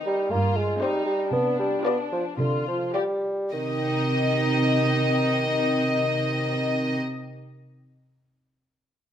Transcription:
Already playing: viola section C4 G4, violin section D#4 C5
0.06 bassoon G3
0.30 cello section G2, bassoon A#3, violin section F4
0.57 bassoon G#3
0.80 bassoon G3, viola section C4 G4, violin section D#4 C5
1.06 bassoon G3
1.32 cello section C3, bassoon B3, violin section D4
1.59 bassoon G3
1.84 bassoon B3, viola section F4 G4, violin section D5
2.13 bassoon F3
2.39 cello section C3, bassoon D3, violin section F4
2.68 bassoon F3
2.94 bassoon G3, viola section F4 G4, violin section G4 D5
3.52 cello section C3, bassoon D#3, viola section D#4, violin section G4 D#5

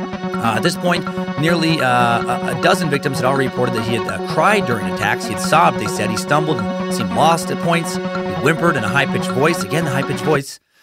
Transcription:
Already playing: ambient pad F#3, string section F#4 C#5 F#5
0.02 acid bass F#4
0.13 acid bass G3
0.23 acid bass F#3
0.34 acid bass F#3, high woodblock
0.44 acid bass A#3
0.54 acid bass G3
0.65 acid bass F#3, high woodblock
0.75 acid bass F#3
0.86 acid bass F#4
0.96 acid bass G3
1.07 acid bass F#3, high woodblock
1.17 acid bass F#3
1.27 acid bass F#3
1.38 acid bass F#3
1.48 acid bass F#3, high woodblock
1.59 acid bass F#3
1.69 acid bass E3
1.80 acid bass F#4, high woodblock
1.90 acid bass A#3
2.00 acid bass F#3
2.11 acid bass F#3
2.21 acid bass F#3, high woodblock
2.32 acid bass F#3
2.42 acid bass F#3
2.52 acid bass E3
2.63 acid bass F#4, high woodblock
2.73 acid bass F#3
2.84 acid bass F#3
2.94 acid bass F#3, high woodblock
3.04 acid bass F#4
3.15 acid bass E3
3.25 acid bass F#3
3.36 acid bass F#4, high woodblock
3.46 acid bass G3
3.57 acid bass F#3
3.67 acid bass F#3
3.77 acid bass A#3, high woodblock
3.88 acid bass G3
3.98 acid bass F#4
4.09 acid bass F#3, high woodblock
4.19 acid bass F#4
4.30 acid bass E3
4.40 acid bass F#3
4.50 acid bass G3, high woodblock
4.61 acid bass F#3
4.71 acid bass F#3, high woodblock
4.82 acid bass F#3
4.92 acid bass F#3
5.02 acid bass E3, high woodblock
5.13 acid bass F#4
5.23 acid bass A#3
5.34 acid bass F#3
5.44 acid bass F#3, high woodblock
5.55 acid bass F#3
5.65 acid bass F#3
5.75 acid bass F#3
5.86 acid bass E3, high woodblock
5.96 acid bass F#4
6.07 acid bass F#3
6.17 acid bass F#3, high woodblock
6.27 acid bass F#3
6.38 acid bass F#4
6.48 acid bass E3
6.59 acid bass F#3, high woodblock
6.69 acid bass F#4
6.80 acid bass G3
6.90 acid bass F#3
7.00 acid bass F#3, high woodblock
7.11 acid bass A#3
7.21 acid bass G3
7.32 acid bass F#3, high woodblock
7.42 acid bass F#3
7.52 acid bass F#4
7.63 acid bass G3
7.73 acid bass F#3, high woodblock
7.84 acid bass F#3
7.94 acid bass F#3, riser
8.05 acid bass F#3
8.15 acid bass F#3, high woodblock
8.25 acid bass F#3
8.36 acid bass E3
8.46 acid bass F#4, high woodblock
8.57 acid bass A#3
8.67 acid bass F#3
8.77 acid bass F#3
8.88 acid bass F#3, high woodblock
8.98 acid bass F#3
9.09 acid bass F#3
9.19 acid bass E3
9.30 acid bass F#4, high woodblock
9.40 acid bass F#3
9.50 acid bass F#3
9.61 acid bass F#3, high woodblock
9.71 acid bass F#4
9.82 acid bass E3
9.92 acid bass F#3
10.02 acid bass F#4, high woodblock
10.13 acid bass G3
10.23 acid bass F#3

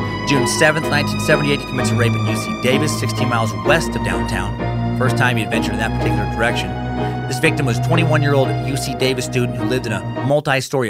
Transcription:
Already playing: double bass section G#1, cello section G#2, violin section B5
0.35 viola section B3 F4, violin section G#4 D#5
0.82 double bass section G#1, cello section G#2, viola section B3 F4, violin section G#4 D#5 D#6
1.31 viola section B3 F4, violin section G#4 D#5
1.78 double bass section A1, cello section A2, viola section A3 D#4, violin section F#4 D#5 D6
2.26 viola section A3 D#4, violin section F#4 D#5
2.71 double bass section A1, cello section A2, viola section A3 D#4, violin section F#4 D#5 C6
3.18 viola section A3 D#4, violin section F#4 D#5
3.64 double bass section A#1, cello section A#2, viola section F3 D4, violin section F4 A#4 A#5
4.12 viola section F3 D4, violin section F4 A#4
4.59 double bass section A#1, cello section A#2, viola section F3 D4, violin section F4 A#4 F5
5.05 viola section F3 D4, violin section F4 A#4
5.52 double bass section B1, cello section B2, viola section D#3 D#4, violin section G#4 D#5 G#5
6.00 viola section D#3 D#4, violin section G#4 D#5
6.48 double bass section B1, cello section B2, viola section D#3 D#4, violin section G#4 D#5 F#5
6.97 viola section D#3 D#4, violin section G#4 D#5
7.43 double bass section B1, cello section B2, viola section D#3 D#4, violin section G#4 D#5 F5
7.92 viola section D#3 D#4, violin section G#4 D#5
8.43 double bass section B1, cello section B2, viola section D#3 D#4, violin section G#4 D#5
9.00 viola section D#3 D#4, violin section G#4 D#5
9.59 double bass section A#1, cello section A#2, viola section D#3 D#4, violin section F#4 D#5 A#5
10.16 viola section D#3 D#4, violin section F#4 D#5

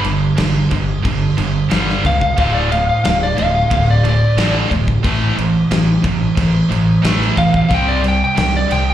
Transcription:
0.04 fingered electric bass G1, overdriven electric guitar G2 D3, crash
0.38 fingered electric bass G1, overdriven electric guitar G2 D3, snare, crash
0.71 fingered electric bass G1, overdriven electric guitar G2 D3, kick, crash
1.05 fingered electric bass G1, overdriven electric guitar G2 D3, kick, crash
1.37 fingered electric bass G1, overdriven electric guitar G2 D3, crash
1.71 fingered electric bass G1, overdriven electric guitar G2 D3 G3, snare, crash
1.89 snare
2.05 fingered electric bass C#2, overdriven electric guitar G2 D3, lead electric guitar F5, kick, crash
2.21 lead electric guitar F5, kick
2.38 fingered electric bass D1, overdriven electric guitar D2 A2 D3, lead electric guitar F5, kick, crash
2.54 lead electric guitar D5
2.72 overdriven electric guitar D2 A2, lead electric guitar F5, crash
2.89 lead electric guitar F5
3.04 fingered electric bass D1, overdriven electric guitar D2 A2, lead electric guitar F5, snare, crash
3.23 lead electric guitar D5
3.37 fingered electric bass D1, overdriven electric guitar D2 A2, lead electric guitar F5, crash
3.55 lead electric guitar F5
3.71 fingered electric bass D1, overdriven electric guitar D2 A2, lead electric guitar F5, kick, crash
3.91 lead electric guitar D5
4.05 overdriven electric guitar D2 A2, crash
4.09 lead electric guitar D5
4.37 fingered electric bass A1, overdriven electric guitar D2 A2 D3, snare, crash
4.71 fingered electric bass D1, overdriven electric guitar D2 A2, kick, crash
4.88 kick
5.04 fingered electric bass A1, overdriven electric guitar A2 E3 A3, kick, crash
5.38 fingered electric bass A1, overdriven electric guitar A2 E3, crash
5.71 fingered electric bass A1, overdriven electric guitar A2 E3, snare, crash
6.03 fingered electric bass A1, overdriven electric guitar A2 E3, kick, crash
6.37 fingered electric bass A1, overdriven electric guitar A2 E3, kick, crash
6.69 fingered electric bass A1, overdriven electric guitar A2 E3, crash
7.03 fingered electric bass A1, overdriven electric guitar A2 E3 A3, snare, crash
7.22 snare
7.36 fingered electric bass A1, overdriven electric guitar A2 E3, lead electric guitar F5, kick, crash
7.54 lead electric guitar F5, kick
7.69 fingered electric bass C2, overdriven electric guitar C3 G3 C4, kick, crash
7.74 lead electric guitar G5
7.88 lead electric guitar D5
8.02 overdriven electric guitar C3 G3, crash
8.08 lead electric guitar G5
8.24 lead electric guitar G5
8.35 fingered electric bass C2, overdriven electric guitar C3 G3, lead electric guitar G5, snare, crash
8.56 lead electric guitar D5
8.69 fingered electric bass C2, overdriven electric guitar C3 G3, lead electric guitar G5, crash
8.90 lead electric guitar G5

